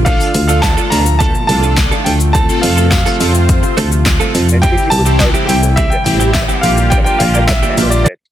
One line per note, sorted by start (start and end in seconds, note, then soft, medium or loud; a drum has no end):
0.00 0.20 A#1 medium
0.00 2.31 D3 medium
0.00 2.31 F4 medium
0.05 2.32 F3 medium
0.05 0.32 A3 medium
0.05 4.59 A3 medium
0.05 0.28 D4 medium
0.05 0.32 D4 medium
0.05 0.28 F4 medium
0.05 0.33 F4 medium
0.05 0.28 A4 medium
0.05 0.33 A4 medium
0.05 0.46 F5 loud
0.05 kick loud
0.05 closed hi-hat medium
0.05 shaker medium
0.21 shaker medium
0.34 0.77 D2 loud
0.34 muted clean electric guitar stroke soft
0.34 open hi-hat medium
0.34 shaker medium
0.48 0.62 A3 medium
0.48 0.99 D4 medium
0.48 0.62 D4 medium
0.48 0.99 F4 medium
0.48 0.63 F4 medium
0.48 0.62 A4 medium
0.48 1.00 A4 medium
0.48 0.63 F5 medium
0.48 shaker medium
0.62 0.92 A5 loud
0.62 kick loud
0.62 snare medium
0.62 clap loud
0.62 closed hi-hat medium
0.62 tambourine medium
0.62 shaker medium
0.77 0.90 A3 medium
0.77 0.91 D4 medium
0.77 0.91 F4 medium
0.77 0.92 A4 medium
0.77 shaker medium
0.90 1.34 D2 medium
0.90 1.05 A3 medium
0.90 1.06 D4 medium
0.90 1.05 F4 medium
0.90 1.04 A4 medium
0.90 1.18 A#5 loud
0.90 open hi-hat medium
0.90 shaker medium
1.06 muted clean electric guitar stroke medium
1.06 shaker medium
1.19 1.38 A3 medium
1.19 1.34 D4 medium
1.19 1.34 F4 loud
1.19 1.33 A4 loud
1.19 1.46 A5 loud
1.19 kick loud
1.19 closed hi-hat medium
1.19 shaker medium
1.34 muted clean electric guitar stroke soft
1.34 shaker medium
1.47 1.92 C2 loud
1.47 1.92 D4 medium
1.47 1.92 F4 medium
1.47 1.92 A4 medium
1.47 2.07 A5 loud
1.47 muted clean electric guitar stroke soft
1.47 open hi-hat medium
1.47 shaker soft
1.63 1.76 A3 medium
1.63 1.76 D4 medium
1.63 1.77 F4 medium
1.63 1.77 A4 medium
1.63 shaker medium
1.77 muted clean electric guitar stroke soft
1.77 kick medium
1.77 snare loud
1.77 clap loud
1.77 closed hi-hat medium
1.77 tambourine medium
1.77 shaker medium
1.91 2.04 A3 medium
1.91 2.05 D4 medium
1.91 2.06 F4 medium
1.91 2.06 A4 medium
1.91 shaker soft
2.04 2.49 D2 medium
2.04 2.20 A3 medium
2.04 2.20 D4 medium
2.04 2.20 F4 medium
2.04 2.19 A4 medium
2.04 2.11 G5 medium
2.04 open hi-hat medium
2.04 shaker medium
2.20 muted clean electric guitar stroke soft
2.20 shaker medium
2.33 4.61 C3 medium
2.33 4.61 F3 medium
2.33 2.61 A3 medium
2.33 2.61 C4 medium
2.33 2.42 F4 medium
2.33 4.61 F4 medium
2.33 2.61 F4 medium
2.33 2.42 A4 medium
2.33 2.62 A4 medium
2.33 2.63 A5 loud
2.33 kick loud
2.33 closed hi-hat medium
2.33 shaker medium
2.49 2.85 C4 medium
2.49 2.85 F4 medium
2.49 2.85 A4 medium
2.49 shaker medium
2.62 3.06 F2 loud
2.62 2.89 F5 medium
2.62 muted clean electric guitar stroke soft
2.62 open hi-hat medium
2.62 shaker medium
2.77 2.90 A3 medium
2.77 2.91 C4 medium
2.77 2.91 F4 medium
2.77 2.91 A4 medium
2.77 shaker medium
2.90 4.30 F5 medium
2.90 muted clean electric guitar stroke soft
2.90 kick loud
2.90 snare loud
2.90 clap loud
2.90 closed hi-hat medium
2.90 tambourine medium
2.90 shaker medium
3.06 3.19 A3 medium
3.06 3.19 C4 medium
3.06 3.20 F4 medium
3.06 3.20 A4 medium
3.06 shaker medium
3.20 3.63 F2 medium
3.20 3.34 A3 medium
3.20 3.78 C4 medium
3.20 3.34 C4 medium
3.20 3.78 F4 medium
3.20 3.34 F4 medium
3.20 3.33 A4 medium
3.20 3.78 C5 medium
3.20 open hi-hat medium
3.20 shaker medium
3.34 muted clean electric guitar stroke soft
3.34 shaker medium
3.49 kick loud
3.49 closed hi-hat medium
3.49 shaker medium
3.63 muted clean electric guitar stroke soft
3.63 shaker medium
3.77 4.20 D2 loud
3.77 3.95 A3 medium
3.77 3.92 C4 medium
3.77 3.91 F4 loud
3.77 3.90 A4 loud
3.77 open hi-hat medium
3.77 shaker medium
3.91 muted clean electric guitar stroke medium
3.91 shaker medium
4.06 muted clean electric guitar stroke soft
4.06 kick loud
4.06 snare medium
4.06 clap loud
4.06 closed hi-hat medium
4.06 tambourine medium
4.06 shaker medium
4.20 4.33 A3 medium
4.20 4.34 C4 medium
4.20 4.34 F4 medium
4.20 4.35 A4 medium
4.20 shaker soft
4.34 4.77 F2 medium
4.34 4.48 A3 medium
4.34 4.48 C4 medium
4.34 4.48 F4 medium
4.34 4.47 A4 medium
4.34 open hi-hat medium
4.34 shaker medium
4.49 muted clean electric guitar stroke soft
4.49 shaker medium
4.62 6.61 C3 medium
4.62 6.61 E3 medium
4.62 4.89 G3 medium
4.62 8.08 G3 medium
4.62 4.85 C4 medium
4.62 4.90 C4 medium
4.62 4.85 E4 medium
4.62 6.61 E4 medium
4.62 4.90 E4 loud
4.62 4.85 G4 medium
4.62 4.90 G4 medium
4.62 4.92 G5 loud
4.62 kick loud
4.62 closed hi-hat medium
4.62 shaker medium
4.78 shaker medium
4.90 5.34 C2 loud
4.90 5.50 A5 loud
4.90 muted clean electric guitar stroke soft
4.90 open hi-hat medium
4.90 shaker medium
5.05 5.19 G3 medium
5.05 5.56 C4 medium
5.05 5.19 C4 medium
5.05 5.56 E4 medium
5.05 5.20 E4 medium
5.05 5.19 G4 medium
5.05 5.57 G4 medium
5.05 shaker medium
5.20 muted clean electric guitar stroke soft
5.20 kick loud
5.20 snare loud
5.20 clap loud
5.20 closed hi-hat medium
5.20 tambourine medium
5.20 shaker medium
5.34 5.47 G3 medium
5.34 5.48 C4 medium
5.34 5.48 E4 medium
5.34 5.49 G4 medium
5.34 shaker medium
5.47 5.91 C2 medium
5.47 5.62 G3 medium
5.47 5.63 C4 medium
5.47 5.62 E4 medium
5.47 5.62 G4 medium
5.47 5.78 G5 loud
5.47 open hi-hat medium
5.47 shaker medium
5.63 muted clean electric guitar stroke soft
5.63 shaker medium
5.76 5.95 G3 medium
5.76 5.91 C4 loud
5.76 5.91 E4 loud
5.76 5.90 G4 loud
5.76 5.91 E5 loud
5.76 kick loud
5.76 closed hi-hat medium
5.76 shaker medium
5.90 6.03 G5 loud
5.90 muted clean electric guitar stroke medium
5.90 shaker medium
6.04 6.49 A1 loud
6.04 6.49 C4 medium
6.04 6.49 E4 medium
6.04 6.49 G4 medium
6.04 6.35 G5 loud
6.04 muted clean electric guitar stroke soft
6.04 open hi-hat medium
6.04 shaker medium
6.20 6.33 G3 medium
6.20 6.33 C4 medium
6.20 6.34 E4 medium
6.20 6.34 G4 medium
6.20 shaker medium
6.33 6.40 E5 medium
6.33 kick loud
6.33 snare medium
6.33 clap loud
6.33 closed hi-hat medium
6.33 tambourine loud
6.33 shaker medium
6.48 6.62 G3 medium
6.48 6.63 C4 medium
6.48 6.63 E4 medium
6.48 6.63 G4 medium
6.48 shaker soft
6.61 7.06 A#1 medium
6.61 8.08 D3 medium
6.61 6.77 F3 medium
6.61 6.97 A#3 medium
6.61 8.08 A#3 medium
6.61 6.77 A#3 medium
6.61 6.77 D4 medium
6.61 8.08 F4 medium
6.61 6.98 F4 medium
6.61 6.98 G4 medium
6.61 6.76 G4 medium
6.61 6.92 F5 loud
6.61 open hi-hat medium
6.61 shaker medium
6.77 muted clean electric guitar stroke soft
6.77 shaker medium
6.90 7.18 F3 medium
6.90 7.18 A#3 medium
6.90 7.18 D4 medium
6.90 7.19 G4 medium
6.90 6.95 G5 loud
6.90 kick loud
6.90 closed hi-hat medium
6.90 shaker medium
7.04 7.42 A#3 medium
7.04 7.42 F4 medium
7.04 7.42 G4 medium
7.04 7.20 G5 medium
7.04 shaker medium
7.19 7.63 A#1 loud
7.19 7.49 F5 medium
7.19 open hi-hat medium
7.19 shaker medium
7.34 7.47 F3 medium
7.34 7.48 A#3 medium
7.34 7.48 D4 medium
7.34 7.48 G4 medium
7.34 shaker medium
7.47 7.92 E5 loud
7.47 muted clean electric guitar stroke soft
7.47 kick loud
7.47 snare loud
7.47 clap loud
7.47 closed hi-hat medium
7.47 tambourine medium
7.47 shaker medium
7.63 7.76 F3 medium
7.63 7.76 A#3 medium
7.63 7.77 D4 medium
7.63 7.77 G4 medium
7.63 shaker medium
7.77 8.08 A#1 loud
7.77 7.91 F3 medium
7.77 8.08 A#3 medium
7.77 7.91 A#3 medium
7.77 7.91 D4 medium
7.77 8.08 F4 medium
7.77 8.08 G4 medium
7.77 7.90 G4 medium
7.77 open hi-hat medium
7.77 shaker medium
7.90 8.03 D5 medium
7.90 muted clean electric guitar stroke medium
7.90 shaker medium
8.04 8.08 D5 medium